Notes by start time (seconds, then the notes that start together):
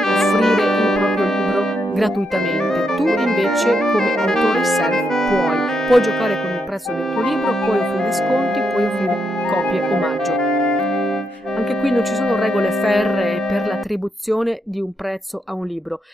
0.04 B2 G3 D4 G4 D5
0.22 D5
0.41 B4
0.59 G3 D4 G4 D5
0.97 G#4
1.17 G2 G3 C4 G4 D#5
1.74 G3 B3 D5
2.05 F5
2.15 G5
2.31 C3 D#3 C4 C5
2.50 G3 D#4 D#5
2.60 D5
2.69 D#3 C4 C5 D#5
2.88 F2 F3 C4 D5 G#5 A#5
3.06 G#3 F4 C5 F5
3.17 A#4
3.25 F3 C4 C5 G#5
3.43 A#2 A#3 D4 A#4 D5
3.61 G#3 F4 F5
3.73 C5
3.79 A#3 D4 D5
3.98 D#2 A#3 D#4 C5 G5
4.15 G3 G4 A#4 D#5
4.27 G#4
4.33 A#3 D#4 G4 G5
4.52 F2 F3 C4 G#4 G#5
4.80 D#3 A#4
4.92 C5
5.08 G2 D3 B3 B4 G5
5.49 D4
5.67 C3 D#3 C4 D#4 G5
6.85 C3 E3 C4 G4 G5
7.16 A#5
7.23 C6
7.44 G3 A#5
7.62 G#5
7.72 G5
7.80 E5
7.97 F3 G#3 G#4 F5
8.18 D#3
8.37 F3
8.54 G#3
8.73 G#3
8.89 G3
9.07 C3 F3 G#3 G#4 F5
9.35 G#5
9.45 A#5
9.62 D#3 C4 G#5
9.82 G5
9.91 F5
10.00 D#5
10.18 D3 D4 G4 F5
10.38 F4
10.59 F4
10.79 G3 D4 G4
11.43 C3 G3 C4 G4 F5
11.48 D#5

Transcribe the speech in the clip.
offrire il proprio libro gratuitamente. Tu invece, come autore self, puoi. Puoi giocare con il prezzo del tuo libro, puoi offrire sconti, puoi offrire copie omaggio. Anche qui non ci sono regole ferree per l'attribuzione di un prezzo a un libro,